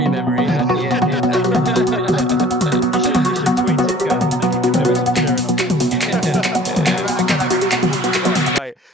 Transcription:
Already playing: B2 F#3
0.06 F#3 B3 F#4, closed hi-hat
0.16 G4, closed hi-hat
0.27 B3
0.38 F#3 B3 F#4, closed hi-hat
0.48 B3, closed hi-hat, mid tom
0.59 B3, closed hi-hat
0.69 F#3 B3 F#4, closed hi-hat
0.80 G4, closed hi-hat
0.91 B3, closed hi-hat
1.02 F#3 B3 F#4, closed hi-hat, mid tom
1.12 B3, closed hi-hat
1.23 F#3 B3 F#4, closed hi-hat
1.33 F#4, closed hi-hat
1.44 F#3 B3 F#4 G4, closed hi-hat
1.55 B3, closed hi-hat, mid tom
1.66 B3, closed hi-hat
1.76 F#3 B3 F#4, closed hi-hat
1.87 B3, closed hi-hat
1.97 F#4
2.08 F#3 B3 F#4 G4, closed hi-hat, mid tom
2.18 B3, closed hi-hat
2.29 B3, closed hi-hat
2.40 F#3 B3 F#4, closed hi-hat
2.51 B3, closed hi-hat
2.61 F#4, closed hi-hat, mid tom
2.72 F#3 B3 F#4 G4, closed hi-hat
2.82 B3, closed hi-hat
2.93 F#3 B3 F#4, closed hi-hat
3.03 B3, closed hi-hat
3.15 F#3 B3 F#4, closed hi-hat, mid tom
3.25 F#4, closed hi-hat
3.36 G4, closed hi-hat
3.46 F#3 B3 F#4, closed hi-hat
3.57 B3, closed hi-hat
3.67 B3, closed hi-hat, mid tom
3.78 F#3 B3 F#4, closed hi-hat
3.89 F#4, closed hi-hat
4.00 G4, closed hi-hat
4.10 F#3 B3 F#4, closed hi-hat
4.21 B3, closed hi-hat, mid tom
4.31 B3, closed hi-hat, swell
4.42 F#3 B3 F#4, closed hi-hat
4.52 B3, closed hi-hat
4.63 F#3 B3 F#4, closed hi-hat
4.74 C4, closed hi-hat, mid tom
4.85 F#3 B3 F#4, closed hi-hat
4.95 B3, closed hi-hat
5.06 B3, closed hi-hat
5.16 B2 F#3 B3 F#4, clap, closed hi-hat, mid tom, riser
5.27 B3, closed hi-hat
5.38 B3, open hi-hat
5.49 F#3 B3 F#4, closed hi-hat
5.59 F#4, clap, closed hi-hat
5.70 G4, closed hi-hat, mid tom
5.80 F#3 B3 F#4, open hi-hat
5.91 B3, closed hi-hat
6.01 B3, clap, closed hi-hat
6.12 F#3 B3 F#4, closed hi-hat
6.23 F#4, open hi-hat, mid tom
6.34 F#3 B3 F#4 G4, closed hi-hat
6.44 B3, clap, closed hi-hat
6.55 F#3 B3 F#4, closed hi-hat
6.65 B3, open hi-hat
6.76 B3, closed hi-hat, mid tom
6.86 F#3 B3 F#4, clap, closed hi-hat
6.98 G4, closed hi-hat
7.08 B3, open hi-hat
7.19 F#3 B3 F#4, closed hi-hat
7.29 B3, clap, closed hi-hat, mid tom
7.40 B3, closed hi-hat
7.50 F#3 B3 F#4, open hi-hat
7.61 G4, closed hi-hat
7.72 B3, clap, closed hi-hat
7.83 F#3 B3 F#4, closed hi-hat, mid tom
7.93 B3, open hi-hat
8.04 F#3 B3 F#4, closed hi-hat
8.14 F#4, clap, closed hi-hat
8.25 F#3 B3 F#4 G4, closed hi-hat
8.35 B3, open hi-hat, mid tom
8.46 B3, closed hi-hat

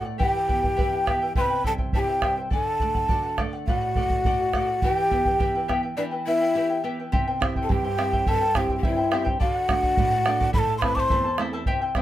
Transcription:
Already playing: A2 A3
0.05 D5 F#5
0.18 E3 E4 G4 B4 E5 G5, bombo low
0.22 G5
0.33 E4 B4 G5
0.48 B3 E4 B4 E5 G5, bombo low
0.62 E4 B4 G5, bombo low
0.76 E4 G4 B4 E5 G5, bombo low
0.92 E4 B4 G5
1.06 B3 E4 G4 B4 E5 G5, bombo rim, bombo low
1.22 E4 B4 G5
1.35 C3 E4 G4 B4 C5 E5 G5 C6, bombo low
1.41 B5
1.50 E4 C5 G5
1.63 G3 E4 A4 C5 E5 G5 A5, bombo low
1.78 E4 C5 G5, bombo low
1.93 E4 G4 C5 E5 G5 A5, bombo low
1.99 G5
2.08 E4 C5 G5
2.22 G3 E4 G4 C5 E5 G5, bombo rim, bombo low
2.37 E4 C5 G5
2.50 D3 A4 D5 F#5 G#5, bombo low
2.64 D5 F#5 A5
2.80 A3 A4 D5 F#5, bombo low
2.95 D5 F#5, bombo low
3.08 F#4 A4 D5 F#5, bombo low
3.23 D5 F#5
3.38 A3 A4 D5 F#5, bombo rim, bombo low
3.53 D5 F#5
3.67 A2 F#4 A4 D5 F#5, bombo low
3.81 D5 F#5
3.96 A3 A4 D5 F#5, bombo low
4.10 D5 F#5, bombo low
4.25 F#4 A4 D5 F#5, bombo low
4.40 D5 F#5
4.53 A3 A4 D5 F#5, bombo rim, bombo low
4.68 D5 F#5
4.82 E3 E4 G4 B4 E5 G5, bombo low
4.97 E4 B4 G5
5.11 B3 E4 B4 E5 G5, bombo low
5.25 E4 B4 G5, bombo low
5.39 E4 G4 B4 E5 G5, bombo low
5.55 E4 B4 G5
5.68 B3 E4 G4 B4 E5 G5, bombo rim, bombo low
5.83 E4 B4 G5
5.97 E3 D4 E4 G4 B4 D5 E5 G5
6.11 E4 B4 G5
6.26 B3 E4 B4 E5 G5
6.41 E4 B4 G5
6.55 E4 G4 B4 E5 G5
6.69 E4 B4 G5
6.84 B3 E4 G4 B4 E5 G5
6.99 E4 B4 G5
7.12 C3 E4 G4 C5 E5 G5, bombo low
7.28 E4 C5 G5
7.40 C4 E4 G4 C5 E5 G5, bombo rim, bombo low
7.56 E4 C5 G5, bombo low
7.63 A4 A5
7.69 G2 E4 G4 C5 E5 G5, bombo low
7.84 E4 C5 G5
7.97 C4 E4 G4 C5 E5 G5, bombo rim
8.13 E4 G4 C5 E5 G5, bombo low
8.26 G2 E4 G4 A4 C5 E5 G5 A5, bombo low
8.41 E4 C5 G5
8.55 C4 E4 G4 C5 E5 G5, bombo rim, bombo low
8.69 E4 C5 G5, bombo low
8.76 G4 G5
8.83 G2 E4 C5 E5 G5, bombo low
8.96 E4 C5 G5
9.11 C4 E4 G4 C5 E5 G5, bombo rim
9.24 E4 G4 C5 E5 G5, bombo low
9.39 D3 F#4 A4 D5 F5 F#5, bombo low
9.54 D5 F#5
9.68 A3 D4 F#4 A4 D5 F#5, bombo rim, bombo low
9.83 D5 F#5, bombo low
9.97 A2 A4 D5 F#5, bombo low
10.11 D5 F#5
10.25 A3 D4 F#4 A4 D5 F#5, bombo rim
10.40 A4 D5 F#5, bombo low
10.53 A2 E4 A4 C5 E5 A5 B5, bombo low
10.59 A5
10.68 E4 A4 A5
10.78 A3 C5 E5 B5 C6
10.82 C4 E4 A4 B4 A5, bombo rim, bombo low
10.95 E4 A4 C5 A5 D6, bombo low
11.00 C6
11.09 E2 E4 A4 E5 A5, bombo low
11.24 E4 A4 A5
11.38 A3 C4 E4 A4 C5 E5 A5, bombo rim
11.53 E4 A4 C5 E5 A5
11.66 C3 E4 G4 C5 E5 G5, bombo low
11.82 E4 C5 G5
11.95 G3 C4 E4 C5 E5 G5, bombo rim, bombo low

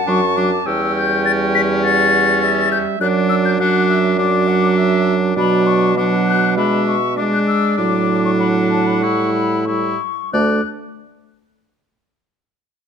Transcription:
Already playing: A5
0.07 F#2 F#3 D4 C#6
0.37 F#3 D4 D6
0.66 E2 G3 C#4 G5 E6
0.96 G6
1.25 A6
1.55 B6
1.84 F#5 A6
2.43 E5
2.72 G6
3.00 F#2 F#3 D4 D5 F#6
3.29 E6
3.45 G6
3.60 F#3 D4 F#5 F#6
3.90 E5
4.19 F#3 D4 D5 D6
4.48 F#5
4.77 E5
5.36 B2 F#3 D4 D5 B5
5.67 C#6
5.97 F#3 D4 F#5 D6
6.27 F#6
6.57 G#3 D4 E5 B5
6.87 C#6
7.17 G#3 D4 D5 D6
7.33 F#6
7.47 E6
7.78 A2 F#3 D4 D6
8.25 C#6
8.40 F#5 B5
8.70 A5
8.87 B5
9.01 G3 E4 C#6
9.34 B5
9.65 G3 E4 E5 C#6
10.33 D2 A3 D4 D5 F#6

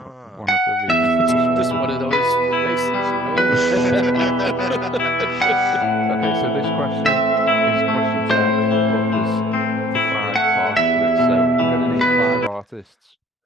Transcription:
0.48 F#5
0.87 E2 E3 B3 G4 E5
1.29 B2
1.71 E3
2.11 B3 B4
2.53 E4
2.94 G3
3.35 E2 B4
3.77 B2
4.17 E3
4.59 B3
5.00 E4
5.41 G3 F#5
5.82 A2 C4 A4
6.23 E3
6.64 E3
7.06 C4 E5
7.47 E4
7.88 A3
8.29 A2 C5
8.71 E3
9.13 E3
9.53 C4
9.95 E4
10.36 A3 F#5
10.76 E2 E3 B3 G4 E5
11.19 B2
11.59 E3
12.01 B3 B4
12.43 E4

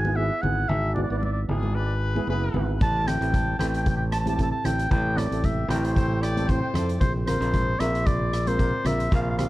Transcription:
Already playing: G#1 G#5
0.05 B3 E4 G#4, high conga
0.16 B3 E4 G#4 E5
0.42 G#1 B3 E4 G#4 F#5, low conga
0.69 G#1 E5, low conga
0.94 B3 E4 F#4 D5, low conga
1.03 D5
1.10 G#1 B3 E4 B4 D5
1.18 D5
1.23 D5, high conga
1.32 D5
1.48 G#1 B3 E4 G#4, low conga
1.63 high conga
1.75 B4
2.15 B3 E4 G#4, high conga
2.27 F#1 B3 E4 G#4 B4
2.54 G#1 B3 E4 B4, high conga, low conga
2.81 A1 A5, kick, closed hi-hat, low conga
3.06 C4 E4 A4 G5, cross-stick, closed hi-hat, low conga
3.21 A1 C4 E4 A4, closed hi-hat
3.33 kick, closed hi-hat, high conga
3.59 A1 C4 E4 A4 G5, cross-stick, closed hi-hat, low conga
3.68 G5
3.74 G5, closed hi-hat
3.82 G5, kick, closed hi-hat
3.90 G5
3.97 G5
4.12 A5, cross-stick, closed hi-hat
4.20 A5
4.25 C4 E4 G4 A5, closed hi-hat, high conga
4.35 C4 E4 A5, kick, closed hi-hat
4.40 A4 A5
4.52 A5
4.64 A1 C4 E4 A4 G5, cross-stick, closed hi-hat, low conga
4.79 closed hi-hat
4.91 A1 G5, kick, closed hi-hat, low conga
5.16 C4 E4 A4 D5, cross-stick, closed hi-hat, low conga
5.31 A1 C4 E4 A4, closed hi-hat
5.44 E5, kick, closed hi-hat, high conga
5.68 A1 C4 E4 A4 A#4 G5, cross-stick, closed hi-hat, low conga
5.79 G5
5.85 C5 G5, closed hi-hat
5.93 C5 G5, kick, closed hi-hat
6.01 G5
6.09 G5
6.15 G5
6.22 D5 G5, cross-stick, closed hi-hat
6.31 G5
6.37 C4 E4 A4 G5, closed hi-hat, high conga
6.46 C5 G5, kick, closed hi-hat
6.51 C4 E4 C5 G5
6.61 G5
6.74 F2 C4 E4 A4, cross-stick, closed hi-hat, low conga
6.89 closed hi-hat
7.01 A#1 C5, kick, closed hi-hat, low conga
7.26 C4 F4 A#4 C5, cross-stick, closed hi-hat, low conga
7.41 A#1 C4 F4 A#4, closed hi-hat
7.54 kick, closed hi-hat, high conga
7.79 A#1 C4 F4 A#4 E5, cross-stick, closed hi-hat
7.95 closed hi-hat
8.06 D5, kick, closed hi-hat
8.33 cross-stick, closed hi-hat
8.46 C4 F4 A#4 C5, closed hi-hat, high conga
8.58 C4 F4 A#4, kick, closed hi-hat
8.85 A#1 C4 F4 A#4 E5, cross-stick, closed hi-hat, low conga
9.00 closed hi-hat
9.11 A#1 F5, kick, closed hi-hat, low conga
9.22 F5
9.30 F5
9.37 C4 F4 G4 F5, cross-stick, closed hi-hat, low conga
9.45 F5

